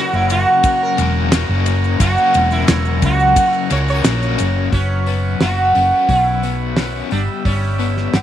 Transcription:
Already playing: overdriven electric guitar F#2 C#3 F#3 A#3 C#4, sitar F#4, transistor combo organ F#5 A#5 C#6
0.13 fingered electric bass F#1, sitar E4, maracas
0.30 sitar F#4, ride, maracas
0.64 kick, ride, maracas
0.83 sitar A#4
0.97 fingered electric bass E1, overdriven electric guitar F#2 C#3 F#3 A#3 C#4, ride, maracas
1.32 overdriven electric guitar F#2 C#3 F#3 A#3 C#4, snare, ride, maracas
1.49 fingered electric bass F#1
1.66 ride, maracas
1.84 maracas
2.00 fingered electric bass F#1, overdriven electric guitar F#2 C#3 F#3 A#3 C#4, sitar F#4, kick, ride, maracas
2.18 maracas
2.34 fingered electric bass E1, ride, maracas
2.51 sitar E4, maracas
2.68 fingered electric bass E1, snare, ride, maracas
2.85 maracas
3.02 fingered electric bass C#2, sitar F#4, kick, ride, maracas
3.20 maracas
3.36 kick, ride, maracas
3.52 sitar E4, maracas
3.70 fingered electric bass C#2, overdriven electric guitar F#2 C#3 F#3 A#3 C#4, sitar C#5, ride, maracas
3.88 sitar C#5, maracas
4.04 fingered electric bass A#1, overdriven electric guitar F#2 C#3 F#3 A#3 C#4, snare, ride, maracas
4.23 maracas
4.38 fingered electric bass F#1, ride, maracas
4.72 fingered electric bass F#1, overdriven electric guitar F#3, sitar C#4, transistor combo organ B4 F#5 C#6, kick, open hi-hat
5.06 overdriven electric guitar B3, open hi-hat
5.40 fingered electric bass F#1, sitar F#4, overdriven electric guitar F#4, snare, open hi-hat
5.75 fingered electric bass F#1, overdriven electric guitar C#4, open hi-hat
6.09 fingered electric bass B1, overdriven electric guitar F#3, sitar E4, kick, open hi-hat
6.43 overdriven electric guitar B3, open hi-hat
6.76 overdriven electric guitar C#4, snare, open hi-hat
7.11 fingered electric bass G1, overdriven electric guitar G3, sitar D4, transistor combo organ G4 E5 B5, open hi-hat
7.45 fingered electric bass G1, overdriven electric guitar G3, sitar C#4, kick, open hi-hat
7.79 overdriven electric guitar B3, open hi-hat
7.97 snare
8.13 fingered electric bass G1, sitar B3, overdriven electric guitar G4, snare, open hi-hat

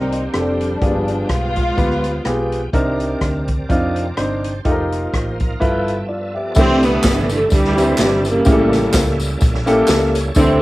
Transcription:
Already playing: fingered electric bass C2, tonewheel organ C3 A#3 C4 G4, string section G3 C4 D#4, grand piano C4 G4 A#4 D5
0.12 closed hi-hat
0.33 fingered electric bass F1, string section F3 G3 D4, grand piano C4 D4 G4 A4, cross-stick, closed hi-hat
0.61 closed hi-hat
0.81 fingered electric bass G1, grand piano G2 A#3 F4 G4 G#4, tonewheel organ F3 B3 G5, kick, closed hi-hat
0.87 grand piano B3
1.08 closed hi-hat
1.29 fingered electric bass B1, string section G#3 B3 F4, kick, cross-stick, closed hi-hat
1.56 kick, closed hi-hat
1.77 fingered electric bass D2, grand piano B3 F4 G4 B4, kick, closed hi-hat
1.91 cross-stick
2.04 closed hi-hat
2.25 fingered electric bass B1, grand piano B3 F4 G4 G#4, cross-stick, closed hi-hat
2.52 closed hi-hat
2.73 fingered electric bass C2, tonewheel organ C3 C4 A4 D5, grand piano C3 C4 D4 D#4 A#4, kick, closed hi-hat
2.78 tonewheel organ A#4
3.00 closed hi-hat
3.21 fingered electric bass D2, kick, cross-stick, closed hi-hat
3.48 kick, closed hi-hat
3.69 fingered electric bass F2, grand piano C4 D4 D#4 F4, kick, closed hi-hat
3.96 closed hi-hat
4.17 fingered electric bass G1, grand piano C4 D4 D#4 C5, tonewheel organ A#4, cross-stick, closed hi-hat
4.44 tonewheel organ C5, closed hi-hat
4.64 fingered electric bass F1, tonewheel organ F3 A#3 D#4 G4, grand piano D#4 F4 G4 A4, kick, closed hi-hat
4.71 grand piano A#4
4.92 tonewheel organ F4, cross-stick, closed hi-hat
5.12 fingered electric bass A1, tonewheel organ C5, kick, cross-stick, closed hi-hat
5.40 tonewheel organ A#4 F5, kick, closed hi-hat
5.60 fingered electric bass G1, grand piano G2 E4 F4 A4 B4, tonewheel organ F3 A#3 A4 E5 G5, kick, closed hi-hat
5.66 tonewheel organ B3
5.87 tonewheel organ G5, closed hi-hat
6.09 grand piano F4 D5, tonewheel organ E5
6.34 grand piano G4 E5, tonewheel organ D5
6.55 fingered electric bass C2, grand piano C3 A3 D4 E4 G4 A4, tonewheel organ C3 G3 D4 E4 G#4, string section E3 A3 C4, kick, crash, tambourine
6.62 tonewheel organ A4
6.83 string section D3 E3 B3, closed hi-hat, tambourine
7.03 fingered electric bass G1, kick, snare, clap, closed hi-hat, tambourine
7.29 string section A3, closed hi-hat, tambourine
7.50 fingered electric bass D2, string section D3 E3 G3, kick, closed hi-hat, tambourine
7.64 snare
7.77 grand piano C4 D4 E4 G4 B4, closed hi-hat, tambourine
7.83 grand piano C5
7.97 fingered electric bass G1, string section G3, snare, clap, closed hi-hat, tambourine
8.25 string section C#3 G3 A#3, closed hi-hat, tambourine
8.45 fingered electric bass A1, grand piano A2 A#3 C#4 E4 G4 G#4, tonewheel organ G3 A#3 C#4 E4 G4, kick, closed hi-hat, tambourine
8.51 tonewheel organ A4, grand piano A4
8.73 snare, closed hi-hat, tambourine
8.93 fingered electric bass C#2, kick, snare, clap, closed hi-hat, tambourine
9.20 closed hi-hat, tambourine
9.41 fingered electric bass A#1, kick, closed hi-hat, tambourine
9.54 snare
9.66 grand piano A#3 C#4 E4 G4 A4, tonewheel organ G5, closed hi-hat, tambourine
9.87 fingered electric bass C#2, tonewheel organ E5, snare, clap, closed hi-hat, tambourine
10.15 tonewheel organ C#5, closed hi-hat, tambourine
10.35 fingered electric bass D2, tonewheel organ C3 E3 D4 E4 G#4, grand piano C3 D3 D4 E4 A4, string section E3 A3 C4, kick, closed hi-hat, tambourine
10.41 tonewheel organ A4

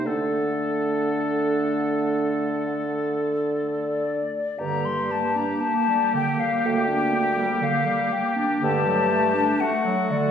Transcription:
0.05 bassoon D3, french horn A3, clarinet D4, oboe A4, flute F#5
3.48 flute D5
4.59 bassoon G2, clarinet D3, french horn A#3, oboe G4, flute A#5
4.85 clarinet G3, flute C6
5.11 clarinet A#3, flute A5
5.36 clarinet D4, flute A#5
5.61 clarinet A#3, flute A5
5.88 clarinet G3
6.14 clarinet D3, flute G5
6.38 clarinet G3, flute F5
6.64 bassoon D2, clarinet A#3, flute G5
6.88 clarinet D4
7.12 clarinet A#3
7.37 clarinet G3
7.62 clarinet D3, flute F5
7.86 clarinet G3
8.10 clarinet A#3, flute G5
8.36 clarinet D4
8.61 bassoon G2, clarinet D3, flute A5
8.65 french horn A3
8.86 clarinet F#3
9.10 clarinet A3
9.34 clarinet D4
9.60 clarinet A3, oboe F#4, flute F#5
9.84 clarinet F#3
10.10 clarinet D3, flute D5

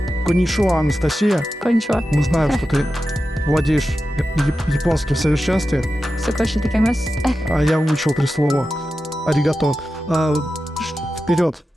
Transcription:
Already playing: grand piano D3 B3 F#4, ambient pad F#4 B4 D5 B5, synth bell B6
0.08 808-style bass B1, kick
0.28 808-style bass B1, synth bell D7, kick, closed hi-hat
0.49 808-style bass B1, synth bell B6, closed hi-hat, open hi-hat
0.56 closed hi-hat
0.60 808-style bass B1, kick, closed hi-hat
0.69 closed hi-hat
0.89 808-style bass B1, synth bell B6, kick
1.10 synth bell A6, clap, closed hi-hat
1.31 clap, closed hi-hat
1.38 synth bell B6, closed hi-hat
1.45 closed hi-hat
1.52 closed hi-hat
1.63 cross-stick
1.90 808-style bass E1, grand piano E3 B3, ambient pad G4 E5, synth bell E7, kick, closed hi-hat
1.95 grand piano G4
2.13 808-style bass B1, synth bell B6, closed hi-hat
2.24 808-style bass E1, kick
2.34 closed hi-hat
2.54 808-style bass E1, synth bell B6, kick, closed hi-hat
2.75 synth bell G6, clap, closed hi-hat
2.95 clap, closed hi-hat
3.02 closed hi-hat
3.07 synth bell A6, closed hi-hat
3.16 808-style bass E1, kick, closed hi-hat
3.37 808-style bass E1, kick
3.57 808-style bass E1, synth bell E7, kick, closed hi-hat
3.77 808-style bass D1, synth bell B6, open hi-hat
3.89 808-style bass E1, kick
3.98 closed hi-hat
4.09 808-style bass G1
4.19 808-style bass E1, synth bell B6, kick
4.39 synth bell G6, clap, closed hi-hat
4.50 808-style bass E2
4.60 808-style bass E1, kick, cross-stick, clap, closed hi-hat
4.71 synth bell A6
4.80 closed hi-hat
4.91 808-style bass E1, kick, cross-stick
5.12 808-style bass E2
5.19 808-style bass B1, grand piano D3 B3, ambient pad F#4 B4 D5, synth bell D7, kick, closed hi-hat
5.24 grand piano F#4
5.42 synth bell B6, closed hi-hat
5.53 808-style bass B1, kick
5.63 closed hi-hat
5.83 808-style bass B1, synth bell B6, kick, closed hi-hat
6.04 synth bell A6, clap, closed hi-hat
6.24 clap, closed hi-hat
6.31 closed hi-hat
6.35 synth bell B6, closed hi-hat
6.45 808-style bass B1, kick, closed hi-hat
6.65 808-style bass B1, kick
6.86 808-style bass B1, synth bell D7, kick, closed hi-hat
7.06 808-style bass B1, synth bell B6, closed hi-hat, open hi-hat
7.13 closed hi-hat
7.17 808-style bass B1, kick, closed hi-hat
7.27 closed hi-hat
7.47 808-style bass B1, synth bell B6, kick
7.68 synth bell A6, clap, closed hi-hat
7.88 clap, closed hi-hat
7.95 synth bell B6, closed hi-hat
8.02 closed hi-hat
8.09 closed hi-hat
8.20 cross-stick
8.47 ambient pad E2 E3 G4 B4, grand piano E3 B3, synth bell E6, closed hi-hat
8.53 grand piano G4
8.71 synth bell B5, closed hi-hat
8.91 closed hi-hat
8.98 closed hi-hat
9.05 closed hi-hat
9.12 synth bell B5, closed hi-hat
9.32 synth bell G5, closed hi-hat
9.53 closed hi-hat
9.64 synth bell A5
9.73 closed hi-hat
10.14 synth bell E6, closed hi-hat
10.35 synth bell B5, closed hi-hat
10.56 closed hi-hat
10.67 closed hi-hat
10.76 synth bell B5, closed hi-hat
10.97 synth bell G5, closed hi-hat
11.18 closed hi-hat
11.29 synth bell A5
11.38 closed hi-hat

